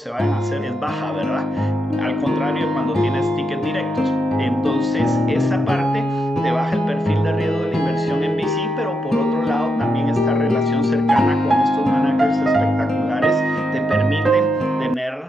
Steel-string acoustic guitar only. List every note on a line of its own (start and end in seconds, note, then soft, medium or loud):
0.19 1.56 G#2 medium
0.19 2.25 F4 soft
0.87 2.25 D#3 soft
0.87 1.91 D#4 soft
1.23 2.90 C4 soft
1.57 2.90 G#2 soft
1.93 2.59 D#4 soft
2.26 3.61 D#3 soft
2.26 2.94 F4 soft
2.61 2.90 D#4 soft
2.94 4.30 G#2 medium
2.94 5.68 F4 medium
3.63 5.68 D#3 soft
3.63 4.64 D#4 soft
3.97 5.65 C4 soft
4.31 5.64 G#2 soft
4.65 5.64 D#4 soft
4.99 5.34 A#2 soft
5.35 5.67 C3 soft
5.68 6.37 C#3 medium
5.68 7.73 G#4 medium
6.36 7.72 E3 medium
6.36 7.39 E4 soft
6.72 8.43 G#3 soft
7.06 8.39 G#2 soft
7.40 8.07 E4 soft
7.73 8.38 E3 soft
7.73 8.39 G#4 soft
8.08 8.38 E4 soft
8.42 11.16 D#3 medium
8.42 9.11 G4 medium
9.11 10.48 A#3 medium
9.11 10.15 G4 medium
9.47 11.14 D#4 soft
9.81 11.18 A#2 soft
10.16 10.49 G4 medium
10.50 11.14 A#3 medium
10.50 10.82 G4 soft
10.84 11.14 G4 soft
11.17 12.54 G#2 medium
11.17 11.84 D#3 soft
11.17 11.86 C4 soft
11.17 11.51 D#4 soft
11.17 13.23 F4 soft
11.52 12.21 D#4 soft
11.85 13.22 D#3 soft
11.85 12.88 C4 soft
12.22 13.89 D#4 soft
12.55 13.88 G#2 soft
12.89 13.56 C4 soft
13.23 14.59 D#3 soft
13.23 14.94 F4 soft
13.57 13.88 C4 soft
13.92 14.94 G#2 medium
14.26 14.94 D#4 soft
14.60 14.94 D#3 soft
14.60 14.94 C4 soft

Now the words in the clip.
se vayan a hacer es baja, ¿verdad? Al contrario cuando tienes tickets directos. Entonces, esa parte te baja el perfil de riesgo de la inversión en VC, pero por otro lado, también esta relación cercana con estos managers espectaculares te permite tener